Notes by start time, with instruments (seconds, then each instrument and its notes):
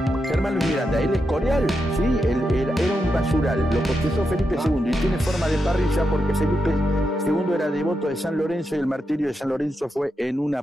Already playing: analog synth pad C3 C4 G4 E5
0.07 analog synth bass C2, kick
0.34 analog synth bass C2, kick
0.61 analog synth bass G1, snare
0.88 analog synth bass G1
1.15 analog synth bass D#1, analog synth pad D#3 A#3 D5, kick
1.42 analog synth bass D#1
1.69 analog synth bass D#1, snare
1.96 analog synth bass D#1
2.23 analog synth bass D#1, kick
2.50 analog synth bass D#1, kick
2.77 analog synth bass D#2, snare
3.04 analog synth bass A#1
3.31 analog synth bass D#1, kick
3.58 analog synth bass D#1
3.72 snare
3.85 analog synth bass D#1, snare
4.12 analog synth bass D#1
4.39 analog synth bass D#1, kick
4.66 analog synth bass D#1, kick
4.93 analog synth bass D#1, snare
5.20 analog synth bass G1, analog synth pad G3 D4 A4 A#4, kick, crash